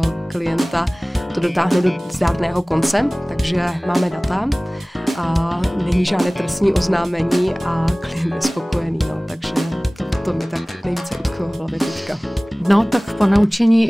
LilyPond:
<<
  \new Staff \with { instrumentName = "Tine electric piano" } { \time 4/4 \key fis \minor \tempo 4 = 107 << { r4 <eis'' ais''>8 <dis'' gis''>16 <bis' fis''>8 r4. r16 | r1 | r4 r16 <fis' bis'>16 <ais' dis''>16 <bis' fis''>8 r4. r16 | r1 |
r2. r16 <cis'' fis''>16 <cis'' gis''>16 <b' e''>16~ | <b' e''>16 r2. r8. | } \\ { <dis' fis' ais' bis'>8 r16 <dis' fis' ais' bis'>16 r4 <d' eis' a' b'>8 r16 <d' eis' a' b'>16 r16 <d' eis' a' b'>8 r16 | <e' gis' a' cis''>8 r16 <e' gis' a' cis''>16 r16 <e' gis' a' e''>16 <d' fis' gis' cis''>4 r16 <d' fis' gis' cis''>16 r16 <d' fis' gis' e''>8 r16 | <dis' fis' ais' bis'>8 r16 <dis' fis' ais' dis''>16 r4 <d' eis' a' b'>8 r16 <d' eis' a' b'>16 r16 <d' eis' a' cis''>8 r16 | <e' gis' a' cis''>8 r16 <e' gis' a' cis''>16 r16 <e' gis' a' cis''>16 <d' fis' gis' cis''>4 r16 <d' fis' gis' cis''>16 r16 <d' fis' gis' b'>8 r16 |
<dis' fis' ais' bis'>8 r16 <dis' fis' ais' bis'>16 r16 <dis' fis' ais' bis'>16 r16 <dis' fis' ais' bis'>16 <e' gis' a' cis''>8 r4. | <e' gis' a' cis''>8 r8 <e' gis' a' cis''>8 r16 <e' gis' a' cis''>8 r16 <e' gis' a' cis''>8 r16 <e' gis' a' cis''>16 <d' fis' a' cis''>8 | } >> }
  \new Staff \with { instrumentName = "Slap bass" } { \clef bass \time 4/4 \key fis \minor gis,,8. a,,16 r16 b,,16 r16 bis,,16 cis,16 cis,16 cis8 r16 cis16 r16 eis,,16 | fis,,8. e,,16 r16 fis,,16 e,,8. e,,16 e,8 r8 fis,,8 | gis,,8. a,,16 r16 b,,16 r16 bis,,16 cis,16 cis,16 cis8 r16 b,16 fis,,16 eis,,16 | fis,,8. e,,16 r16 fis,,16 e,,8. e,,16 e,8 r8 fis,,8 |
gis,,8. a,,16 r16 b,,16 r16 bis,,16 fis,,16 fis,,16 r16 e,16 fis,16 fis,,16 r16 e,,16 | fis,,8. cis,16 r16 fis,16 r16 b,,16 r16 cis,16 r16 b,,16 r16 a,,16 b,,16 a,,16 | }
  \new DrumStaff \with { instrumentName = "Drums" } \drummode { \time 4/4 <hh bd>8 hh8 <hc hh sn>8 <hh bd>8 <hh bd>8 hh8 <hc hh sn>8 hho8 | <hh bd>8 hh8 <hc hh sn>8 hh8 <hh bd>8 hh8 <hc hh sn>8 <hh bd>8 | <hh bd>8 hh8 <hc hh sn>8 <hh bd>8 <hh bd>8 <hh bd>8 <hc hh sn>8 hh8 | <hh bd>8 hh8 <hc hh sn>8 hh8 <hh bd>8 hh8 <hc hh sn>8 <hh bd>8 |
<hh bd>8 hh8 <hc hh sn>8 <hh bd>8 <hc bd>8 hc16 hc16 hc8 hc16 hc16 | <hh bd>8 hh8 <hc hh sn>8 hh8 <hh bd>8 hh8 <hc hh sn>8 hh16 bd16 | }
>>